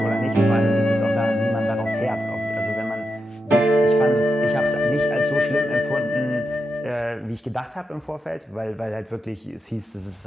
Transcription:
Already playing: A2 G3 C#4 E5
0.35 A2 G3 C#4 C#5
1.85 E5
1.94 D5
2.04 E5
3.48 D3 A3 F4 A4 D5
3.52 D5 F5

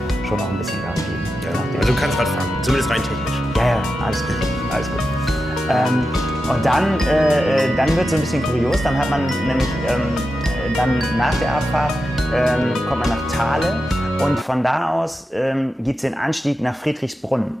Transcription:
Already playing: E3 B3 E4
0.10 B1 B2 B4, kick, closed hi-hat
0.38 G#3 E5, closed hi-hat
0.67 E3 C#5 G#6, closed hi-hat
0.96 D#2 G#2 B4, snare, closed hi-hat
1.25 B1 A#2, closed hi-hat
1.54 B2 C#3 F#4, closed hi-hat
1.82 C#2 C#3 B4 F#6, kick, crash
2.11 E4 A#4, closed hi-hat
2.26 F#2
2.40 E3 D#4 B4, closed hi-hat
2.54 C#2
2.69 E3 C#5 E6, kick, snare, closed hi-hat
2.97 C#2 D#3, closed hi-hat
3.27 C#2 C#3 D#5, closed hi-hat
3.55 B1 B2 D#3 A#3 B3 F#4 B4 C#6, kick, closed hi-hat
3.84 E4 A#4, closed hi-hat
3.99 C#2 F#4
4.12 D#3 B3 B4 G#6, closed hi-hat
4.28 B1
4.41 A#2 C#5, kick, snare, closed hi-hat
4.71 B1 B2, closed hi-hat
4.99 C#2 C#3 D#5, closed hi-hat
5.27 D#2 D#3 A#3 C#4 F#4 C#5 F#6, kick, closed hi-hat
5.56 F#4 A#4, closed hi-hat
5.72 G#2
5.85 A#3 F#4 B4, closed hi-hat
6.01 D#2
6.13 C#4 C#5 D#6, kick, snare, closed hi-hat
6.42 D#2 A#2, closed hi-hat
6.72 D#2 F#4 D#5, closed hi-hat
7.00 E2 E3 G#3 D#4 G#4 B4 A#6, kick, closed hi-hat
7.29 G#4 A#4, closed hi-hat
7.45 G#2
7.58 E3 D#4 B4 B6, closed hi-hat
7.73 E2
7.87 G#2 C#5, kick, snare, closed hi-hat
8.15 E2 A#2, closed hi-hat
8.44 E2 B2 D#5, closed hi-hat
8.73 C#2 C#3 B4 A#6, kick, closed hi-hat
9.02 E4 A#4, closed hi-hat
9.17 F#2
9.29 E3 D#4 B4 B6, closed hi-hat
9.46 C#2
9.59 E3 C#5, kick, snare, closed hi-hat
9.88 C#2 D#3, closed hi-hat
10.17 C#2 C#3 D#5, closed hi-hat
10.44 B1 B2 D#3 A#3 B4 A#6, kick, closed hi-hat
10.48 B3 F#4
10.75 E4 A#4, closed hi-hat
10.89 C#2 F#4
11.01 D#3 B3 B4 G#6, closed hi-hat
11.17 B1
11.32 A#2 C#5, kick, snare, closed hi-hat
11.61 B1 B2, closed hi-hat
11.89 B1 C#3 D#5, closed hi-hat
12.17 D#2 D#3 A#3 C#4 F#4 C#5 F#6, kick, closed hi-hat
12.46 E4 A#4, closed hi-hat
12.61 G#2 F#4
12.75 A#3 F#4 B4 D#6, closed hi-hat
12.90 D#2
13.04 C#4 C#5, kick, snare, closed hi-hat
13.33 D#2 A#2, closed hi-hat
13.62 D#2 F#4 D#5 F#6, closed hi-hat
13.90 F#2 C#5 E6, kick, closed hi-hat
14.19 E4 A#4, closed hi-hat
14.34 A#2

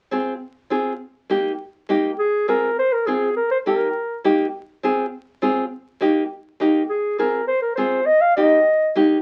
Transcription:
0.11 C4 F4 G#4
0.70 C4 F4 G#4
1.30 A#3 D#4 G4
1.89 A#3 D#4 G4
2.19 G#4
2.48 C4 F4 G#4 A#4
2.79 C5
2.92 A#4
3.06 C4 F4 G#4
3.36 A#4
3.51 C5
3.66 A#3 D#4 G4 A#4
4.24 A#3 D#4 G4
4.83 C4 F4 G#4
5.42 C4 F4 G#4
6.01 A#3 D#4 G4
6.60 A#3 D#4 G4
6.89 G#4
7.18 C4 F4 G#4 A#4
7.47 C5
7.62 A#4
7.75 C4 F4 G#4 C5
8.05 D#5
8.21 F5
8.36 A#3 D#4 G4 D#5
8.95 A#3 D#4 G4

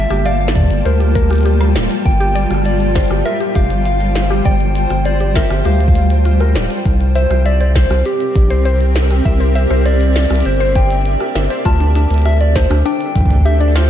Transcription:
Already playing: G3 A#3 F4 E5 G5 A5
0.10 G1 G4, cross-stick, closed hi-hat
0.26 D5 F5, closed hi-hat
0.41 F5
0.48 snare
0.55 D5, kick, closed hi-hat
0.58 kick
0.60 kick
0.63 kick
0.65 kick
0.68 G1, kick, closed hi-hat
0.85 D2 A#4 C5, closed hi-hat
1.00 G4, closed hi-hat
1.15 A#4, kick, closed hi-hat
1.30 G4, cross-stick, closed hi-hat
1.33 closed hi-hat
1.36 closed hi-hat
1.38 closed hi-hat
1.41 closed hi-hat
1.43 G4, closed hi-hat
1.46 closed hi-hat
1.61 cross-stick, closed hi-hat
1.76 D1, snare, closed hi-hat
1.91 closed hi-hat
2.05 G1 G5, kick, closed hi-hat
2.20 G4, closed hi-hat
2.35 D5, closed hi-hat
2.51 G1, cross-stick, closed hi-hat
2.54 cross-stick
2.58 cross-stick
2.62 D5, cross-stick, closed hi-hat
2.68 C5
2.80 closed hi-hat
2.95 C5, kick, snare, closed hi-hat
2.98 closed hi-hat
3.01 closed hi-hat
3.03 closed hi-hat
3.06 closed hi-hat
3.08 G1 G4, cross-stick, closed hi-hat
3.25 A#4 E5, closed hi-hat
3.40 G4, closed hi-hat
3.55 F1 G4 F5, kick, closed hi-hat
3.70 G1, closed hi-hat
3.85 F5, closed hi-hat
4.01 closed hi-hat
4.15 snare, closed hi-hat
4.30 G4, cross-stick
4.45 G1 D5 G5, kick, closed hi-hat
4.61 closed hi-hat
4.75 closed hi-hat
4.90 G1, cross-stick, closed hi-hat
5.05 C5 D5, closed hi-hat
5.20 G4, closed hi-hat
5.35 A#4 E5, kick, snare, closed hi-hat
5.50 G1 G4, cross-stick, closed hi-hat
5.65 D2 G4 F5, closed hi-hat
5.81 closed hi-hat
5.88 kick
5.95 closed hi-hat
6.10 closed hi-hat
6.25 F4, closed hi-hat
6.40 A#4, cross-stick, closed hi-hat
6.55 D1 D5, snare, closed hi-hat
6.71 closed hi-hat
6.85 C2 C4, kick, closed hi-hat
6.99 A#4, closed hi-hat
7.16 C5 E5, closed hi-hat
7.30 C2 G4 C5, cross-stick, closed hi-hat
7.38 E5
7.46 D5 E5, closed hi-hat
7.61 C5 D5, closed hi-hat
7.75 C5, kick, snare, closed hi-hat
7.90 C2, cross-stick, closed hi-hat
8.05 G4, closed hi-hat
8.20 closed hi-hat
8.35 A#1, kick, closed hi-hat
8.50 C2 C5, closed hi-hat
8.65 C5, closed hi-hat
8.72 D5
8.81 closed hi-hat
8.96 snare, closed hi-hat
9.11 cross-stick, closed hi-hat
9.25 C2 E5, kick, closed hi-hat
9.40 C5, closed hi-hat
9.55 C5 E5, closed hi-hat
9.70 C2 C5, cross-stick, closed hi-hat
9.85 C5 D5, closed hi-hat
10.01 D5, closed hi-hat
10.16 snare, closed hi-hat
10.21 closed hi-hat
10.26 closed hi-hat
10.30 C2, cross-stick, closed hi-hat
10.36 closed hi-hat
10.40 closed hi-hat
10.45 G1 C5, closed hi-hat
10.60 C5, closed hi-hat
10.75 C5 G5, kick, closed hi-hat
10.90 closed hi-hat
11.05 closed hi-hat
11.20 cross-stick, closed hi-hat
11.35 G1 E5, snare
11.50 C5, closed hi-hat
11.65 D2 D4 F4 A5, kick, closed hi-hat
11.80 D4, closed hi-hat
11.95 D4, closed hi-hat
12.00 A4
12.11 D2, closed hi-hat
12.14 closed hi-hat
12.18 closed hi-hat
12.22 E5, cross-stick, closed hi-hat
12.26 closed hi-hat
12.29 closed hi-hat
12.33 closed hi-hat
12.37 C5 D5 G5, closed hi-hat
12.41 closed hi-hat
12.56 C5, kick, snare, closed hi-hat
12.70 D2 D4, cross-stick, closed hi-hat
12.85 D4 G5, closed hi-hat
13.01 closed hi-hat
13.15 C2, kick, closed hi-hat
13.20 kick
13.25 kick
13.30 D2, kick, closed hi-hat
13.35 kick
13.40 kick
13.45 G4 E5, closed hi-hat
13.60 D4 D5, closed hi-hat
13.75 F4 C5, snare, closed hi-hat

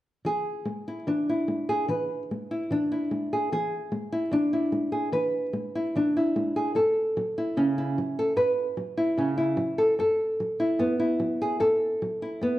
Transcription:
0.25 E3 G#4
0.65 G#3
0.88 E4
1.07 E3 D4
1.29 E4
1.48 G#3
1.69 G#4
1.88 E3 B4
2.31 G#3
2.51 E4
2.71 E3 D4
2.92 E4
3.11 G#3
3.33 G#4
3.52 E3 G#4
3.92 G#3
4.12 E4
4.31 E3 D4
4.53 E4
4.72 G#3
4.92 G#4
5.12 E3 B4
5.53 G#3
5.75 E4
5.96 E3 D4
6.17 E4
6.36 G#3
6.56 G#4
6.75 F#2 A4
7.17 F#3
7.38 E4
7.57 C#3 C#4
7.78 E4
7.98 F#3
8.19 A4
8.36 F#2 B4
8.77 F#3
8.97 E4
9.18 C#3 C#4
9.38 E4
9.57 F#3
9.78 A4
9.99 F#2 A4
10.40 F#3
10.60 E4
10.79 F#2 B3
11.00 E4
11.20 F#3
11.42 G#4
11.60 F#2 A4
12.02 F#3
12.22 E4
12.41 F#2 B3

